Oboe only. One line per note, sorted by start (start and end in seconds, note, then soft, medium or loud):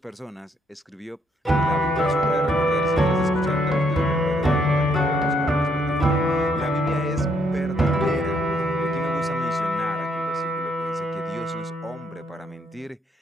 1.49 1.95 B4 medium
1.99 2.07 E5 medium
2.06 2.14 D5 medium
2.12 2.47 E5 medium
2.48 2.96 D5 medium
2.97 3.34 C#5 medium
3.35 3.49 B4 medium
3.47 3.73 A4 medium
3.71 4.21 C#5 medium
4.45 4.97 D5 medium
4.95 5.49 F#5 medium
5.48 5.88 D5 medium
5.88 6.02 D5 medium
6.02 7.14 E5 medium
7.79 11.59 E5 medium